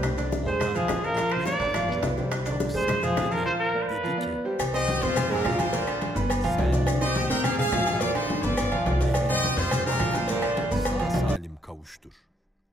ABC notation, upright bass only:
X:1
M:4/4
L:1/8
Q:1/4=211
K:Cm
V:1 name="Upright bass" clef=bass
C,,3 F,,3 B,,,2- | B,,,3 G,,,2 =B,,, C,,2- | C,,3 F,,3 B,,,2- | B,,,3 z4 z |
C,,3 F,,3 B,,,2- | B,,,3 G,,,2 =B,,, C,,2- | C,,3 F,,3 B,,,2- | B,,,3 G,,,2 =B,,, C,,2- |
C,,3 F,,3 B,,,2- | B,,,3 G,,,2 =B,,, C,,2 |]